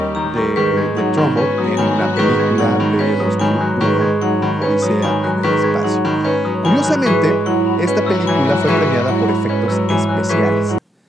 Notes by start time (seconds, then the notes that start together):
Already playing: D#2 G3 C#4 G4 D#5 C#6
0.15 D#3 A#5 G6
0.36 G3 A#4 C#6
0.56 G#2 D#3 B3 F#4 G#4 B4 C#6
0.77 G#3 G#6
0.97 F#3 D#4 F#5
1.17 D#3 B5
1.37 C#4 B4
1.58 F#3 D#6
1.77 D#3 C#5 G#5 B5
1.99 F#3 F#6
2.17 D#3 G#4 B4 C#6
2.39 G#3 G#6
2.58 F#3 D#4 F#5
2.80 D#3 B5
2.99 C#4 B4
3.20 F#3 D#6
3.40 D#3 C#5 G#5 B5
3.61 F#3 F#6
3.81 D#3 G#4 B4 C#6
4.01 G#3 G#6
4.22 F#3 D#4 F#5
4.42 D#3 B5
4.62 C#4 B4
4.82 F#3 D#6
5.02 D#3 C#5 G#5 B5
5.23 F#3 F#6
5.43 D#3 G#4 B4 C#6
5.64 G#3 G#6
5.83 F#3 D#4 F#5
6.05 D#3 B5
6.25 C#4 B4
6.45 F#3 D#6
6.64 D#3 C#5 G#5 B5
6.85 F#3 F#6
7.05 G#2 E3 E4 F#4 G#4 B4 C#6
7.26 G#3
7.46 F#3 E4 F#5
7.66 B5
7.87 C#4 B4
8.06 F#3 E6
8.26 E3 C#5 G#5 B5
8.47 F#3 F#6
8.67 E3 G#4 B4 C#6
8.89 G#3
9.08 F#3 E4 F#5
9.28 B5
9.49 C#4 B4
9.68 F#3 E6
9.89 E3 C#5 G#5 B5
10.09 F#3 F#6
10.29 E3 G#4 B4 C#6
10.50 G#3
10.69 F#3 E4 F#5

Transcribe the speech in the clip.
de, de Trumbull en la película de 2001, Odisea en el espacio. Curiosamente, esta película fue premiada por efectos especiales,